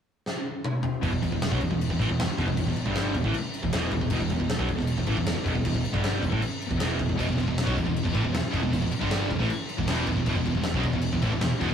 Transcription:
0.26 snare
0.64 mid tom
0.83 floor tom
1.02 E1 E2 B2, kick, crash
1.12 E1 E2 B2, kick
1.22 E1 E2 B2, kick, crash
1.32 E1 E2 B2, kick
1.42 snare, crash
1.51 B1 B2 F#3, kick
1.60 E1 E2 B2, kick, crash
1.71 E1 E2 B2, kick
1.81 crash
1.90 E1 E2 B2, kick
1.99 A1 A2 E3, kick, crash
2.09 E1 E2 B2, kick
2.19 E1 E2 B2, snare, crash
2.29 muted distorted electric guitar stroke, muted overdriven electric guitar stroke
2.38 E1 E2 B2, kick, crash
2.48 E1 E2 B2, kick
2.57 E1 E2 B2, kick, crash
2.67 E1 E2 B2, kick
2.76 muted picked electric bass stroke, muted distorted electric guitar stroke, muted overdriven electric guitar stroke, crash
2.86 G1 G2 D3 G3, kick
2.95 snare, crash
3.14 E1 E2 B2, kick, crash
3.24 A1 A2 E3, kick
3.34 crash
3.54 crash
3.63 E1 E2 B2, kick
3.73 E1 E2 B2 E3, snare, crash
3.91 E1 E2 B2, kick, crash
4.01 E1 E2 B2, kick
4.10 E1 E2 B2, kick, crash
4.21 E1 E2 B2, kick
4.30 E1 E2 B2, kick, crash
4.40 E1 E2 B2, kick
4.49 snare, crash
4.59 B1 B2 F#3, kick
4.69 E1 E2 B2, kick, crash
4.78 E1 E2 B2, kick, snare
4.87 crash
4.98 E1 E2 B2, kick
5.07 A1 A2 E3, kick, crash
5.17 E1 E2 B2, kick
5.25 E1 E2 B2, snare, crash
5.35 muted overdriven electric guitar stroke, muted distorted electric guitar stroke
5.44 E1 E2 B2, kick, crash
5.53 E1 E2 B2, kick
5.64 E1 E2 B2, kick, crash
5.73 E1 E2 B2, kick
5.82 muted overdriven electric guitar stroke, muted distorted electric guitar stroke, crash
5.86 muted picked electric bass stroke
5.92 G1 G2 D3 G3, kick
6.04 snare, crash
6.20 E1 E2 B2, kick, crash
6.29 A1 A2 E3, kick
6.42 crash
6.62 crash
6.67 E2 B2, kick
6.71 E1 E2 B2
6.76 E2 B2 E3
6.80 E1 E2 B2 E3, snare, crash
6.96 E2 B2, kick, crash
7.00 E1 E2 B2
7.05 E1 E2 B2, kick
7.10 E2
7.14 E2 B2
7.19 E1 E2 B2, kick, crash
7.24 E2 B2
7.29 E1, kick
7.33 E2 B2
7.38 E1 E2 B2, kick, crash
7.44 E1 E2 B2, kick
7.58 snare, crash
7.63 B2 F#3
7.67 B1, kick
7.74 E1 E2 B2, kick, crash
7.84 E1 E2 B2, kick
7.96 crash
8.04 E1 E2 B2, kick
8.12 A1 A2 E3, kick, crash
8.22 E1 E2 B2, kick
8.32 E1 E2 B2, snare, crash
8.43 muted overdriven electric guitar stroke, muted distorted electric guitar stroke, muted picked electric bass stroke
8.52 E1 E2 B2, kick, crash
8.62 E1 E2 B2, kick
8.72 E1 E2 B2, kick, crash
8.80 E1 E2 B2, kick
8.90 muted overdriven electric guitar stroke, muted distorted electric guitar stroke, muted picked electric bass stroke, crash
8.99 G1 G2 D3 G3, kick
9.11 snare, crash
9.28 E1 E2 B2, kick, crash
9.39 A1 A2 E3, kick, snare
9.50 crash
9.69 crash
9.77 E1 E2 B2, kick
9.87 E1 E2 B2 E3, snare, crash
10.07 E1 E2 B2, kick, crash
10.17 E1 E2 B2, kick
10.26 E1 E2 B2, kick, crash
10.35 E1 E2 B2, kick
10.45 E1 E2 B2, kick, crash
10.55 E1 E2 B2, kick
10.63 snare, crash
10.74 B1 B2 F#3, kick
10.83 E1 E2 B2, kick, crash
10.93 E1 E2 B2, kick
11.02 crash
11.13 E1 E2 B2, kick
11.21 A1 A2 E3, kick, crash
11.31 E1 E2 B2, kick
11.40 E1 E2 B2, snare, crash
11.51 muted overdriven electric guitar stroke, muted distorted electric guitar stroke, muted picked electric bass stroke
11.59 E1 E2 B2, kick, crash
11.70 E2

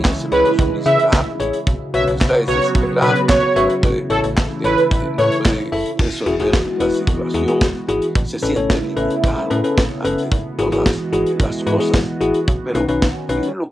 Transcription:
Already playing: C#3 E3 G#3 E4
0.05 C#2, kick, snare, clap, closed hi-hat
0.32 C#2 E4 G#4 B4 C#5, closed hi-hat
0.45 closed hi-hat
0.59 C#2, kick, closed hi-hat
0.86 C#3 E4 G#4 E5, closed hi-hat
0.99 closed hi-hat
1.13 C#2, kick, snare, clap, closed hi-hat
1.40 A1 E4 G#4 C#5, closed hi-hat
1.53 closed hi-hat
1.67 B1 C#3 F#3 B3 F#4, kick, closed hi-hat
1.94 B1 F#4 B4 C#5 E5, closed hi-hat
2.07 B1, closed hi-hat
2.21 B1, kick, snare, clap, closed hi-hat
2.48 B1 F#4 B4 C#5, closed hi-hat
2.62 closed hi-hat
2.75 B1, kick, closed hi-hat
3.02 B2 F#4 B4 C#5, closed hi-hat
3.15 closed hi-hat
3.29 B1 C#5, kick, snare, clap, closed hi-hat
3.56 G#1 F#4 B4 E5, closed hi-hat
3.70 closed hi-hat
3.83 A1 E3 A3 E4, kick, closed hi-hat
4.10 A1 E4 A4 C#5, closed hi-hat
4.23 A1, closed hi-hat
4.37 A1, kick, snare, clap, closed hi-hat
4.64 A1 E4 A4 B4 C#5, closed hi-hat
4.78 closed hi-hat
4.91 A1, kick, closed hi-hat
5.18 A2 E4 A4 B4 C#5, closed hi-hat
5.32 closed hi-hat
5.45 A1, kick, snare, clap, closed hi-hat
5.72 F#1 E4 A4 E5, open hi-hat
5.86 closed hi-hat
5.99 E1 E3 G#3 B3 F#4, kick, crash
6.26 E1 E4 F#4 G#4, closed hi-hat
6.40 E1 E4 F#4 G#4, closed hi-hat
6.53 E1, kick, snare, closed hi-hat
6.80 E1 E4 F#4 B4, closed hi-hat
6.94 closed hi-hat
7.07 E1, kick, closed hi-hat
7.34 E2 E4 F#4 G#4, closed hi-hat
7.48 E4 F#4 G#4, closed hi-hat
7.61 E1, kick, snare, closed hi-hat
7.88 G#1 E4 F#4 G#4, closed hi-hat
8.02 closed hi-hat
8.15 A1 C#3 A3 B3 E4, kick, closed hi-hat
8.42 A1 C#4 A4 B4, closed hi-hat
8.56 A1 C#4 A4 C#5, closed hi-hat
8.70 A1, kick, snare, closed hi-hat
8.96 A1 C#4 A4 B4, closed hi-hat
9.10 closed hi-hat
9.24 A1, kick, closed hi-hat
9.50 A2 C#4 A4 B4, closed hi-hat
9.64 C#4 A4 B4, closed hi-hat
9.77 A1, kick, snare, closed hi-hat
10.05 F#1 C#4 A4 B4, closed hi-hat
10.18 closed hi-hat
10.32 G#1 E3 G#3 F#4, kick, closed hi-hat
10.59 G#1 E4 F#4 G#4, closed hi-hat
10.72 G#1 E4 F#4 G#4, closed hi-hat
10.86 G#1, kick, snare, closed hi-hat
11.13 G#1 E4 F#4 G#4, closed hi-hat
11.26 closed hi-hat
11.40 G#1, kick, closed hi-hat
11.67 G#2 E4 F#4 B4, closed hi-hat
11.80 E4 F#4 G#4, closed hi-hat
11.94 G#1, kick, snare, closed hi-hat
12.21 A1 E4 F#4 G#4, closed hi-hat
12.34 closed hi-hat
12.48 B1 D#3 C#4, kick, closed hi-hat
12.75 B1 C#4 D#4 B4, closed hi-hat
12.88 B1 C#4 D#4 B4, closed hi-hat
13.02 B1, kick, snare, closed hi-hat
13.29 B1 C#4 D#4 B4, closed hi-hat
13.43 closed hi-hat

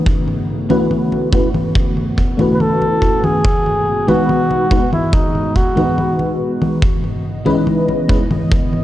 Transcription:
Already playing: C#3 A3 B3
0.06 F#4, kick, high conga
0.28 high conga
0.69 A3 C#4 E4 F#4 B4, high conga
0.91 high conga
1.12 high conga
1.32 A3 C#4 E4 F#4 B4, kick
1.54 high conga
1.75 kick, high conga
1.97 high conga
2.18 kick
2.37 A3 C#4 E4 F#4 B4, high conga
2.54 B4
2.60 A4, high conga
2.82 high conga
3.02 kick
3.24 G#4, high conga
3.44 B2 G#3, kick, high conga
3.66 high conga
4.07 G#3 B3 D#4 F#4 B4, high conga
4.29 high conga
4.51 high conga
4.71 G#3 B3 D#4 F#4 B4, kick
4.93 E4, high conga
5.13 D#4, kick, high conga
5.35 high conga
5.56 F#4, kick
5.75 G#3 B3 D#4 F#4 B4, high conga
5.98 high conga
6.19 high conga
6.62 high conga
6.82 C#3 E3 B3 D#5, kick, high conga
7.04 high conga
7.45 G#3 C#4 D#4 E4 B4, high conga
7.67 high conga
7.88 high conga
8.08 G#3 C#4 D#4 E4 B4, kick
8.31 high conga
8.51 kick, high conga
8.73 high conga

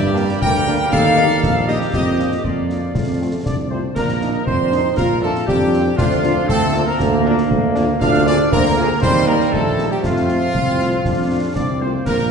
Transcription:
Already playing: G2 G3 A#3 G4 D5
0.15 A#3 D4, snare
0.29 snare
0.41 D2 A#4 G5, concert bass drum
0.67 A#3 D4, snare
0.92 D#2 A4 F5, concert bass drum, snare
1.16 A#3 D#4 G4, snare
1.31 snare
1.43 A#1, concert bass drum, snare
1.67 A#3 D#4 G4 D#5, snare
1.81 snare
1.93 F2 F3 A#3 G4 D#5, concert bass drum, snare, crash
2.19 A#3 D4 F4, snare
2.32 snare
2.43 F2 F4 D5, concert bass drum
2.69 A#3 D4 F4, snare
2.94 F2 A3, concert bass drum, snare
3.20 A3 C4 F4
3.44 C2 D4 D5 D6, concert bass drum, snare
3.70 A3 C4 F4 C5 C6
3.95 A#1 A#3 D4 A#4 A#5, concert bass drum, snare, crash
4.09 snare
4.21 A#3 D4 D#4 F4, snare
4.45 F2 C4 D4 C5 C6, concert bass drum
4.71 A#3 D4 D#4 F4, snare
4.97 A#1 A#3 F4 A#4 A#5, concert bass drum, snare
5.21 A3 A#3 D4 F4 A4 A5
5.35 snare
5.46 F2 G3 D4 G4 G5, concert bass drum
5.72 A#3 C4 D4 F4, snare
5.97 D2 F3 D4 F4 F5, concert bass drum, snare, crash
6.11 snare
6.23 A#3 D4 F4, snare
6.47 D2 A3 C4 A4 A5, concert bass drum
6.73 A#3 D4 F4, snare
6.86 A#3 A#4 A#5
6.99 D2 A#3, concert bass drum, snare
7.25 A#3 D4 F4
7.38 snare
7.50 D2, concert bass drum
7.75 A#3 D4 F4, snare
8.00 D2 D4 F4 F5 F6, concert bass drum, snare, crash
8.14 snare
8.26 A#3 D4 F4 G#4 D5 D6, snare
8.51 D2 A#3 C4 A#4 A#5, concert bass drum
8.77 A#3 F4 G#4, snare
9.01 D#2 G3 C4 C5 C6, concert bass drum, snare
9.27 A#3 D#4 G4 A#4 A#5
9.41 snare
9.53 A#1 A3 A4 A5, concert bass drum
9.77 A#3 D#4 G4, snare
9.90 G3 G4 G5
10.02 F2 F3 A3 F4 F5, concert bass drum, snare, crash
10.16 snare
10.29 A3 C4 F4, snare
10.54 C2 C4, concert bass drum
10.79 A3 C4 F4, snare
11.04 F2 D4, concert bass drum, snare
11.30 A3 C4 F4
11.55 C2 C4 D4 D5 D6, concert bass drum, snare
11.80 A3 A#3 C4 F4 C5 C6
12.05 A#1 A#3 A#4 A#5, concert bass drum, snare, crash
12.19 snare

